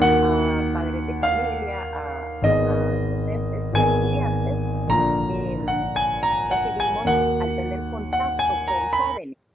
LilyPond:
<<
  \new Staff \with { instrumentName = "Grand piano" } { \time 4/4 \key ees \minor \tempo 4 = 54 ges''4 f''4 ees''4 aes''4 | bes''8. ges''16 aes''16 bes''16 ges''16 aes''16 ges''4 ges''16 aes''16 bes''16 ces'''16 | }
  \new Staff \with { instrumentName = "Grand piano" } { \clef bass \time 4/4 \key ees \minor <ees, ees bes ges'>2 <aes,, ees ces' aes'>4 <aes,, ees ces' aes'>4 | <bes,, d bes f'>2 <ees, ees bes ges'>2 | }
>>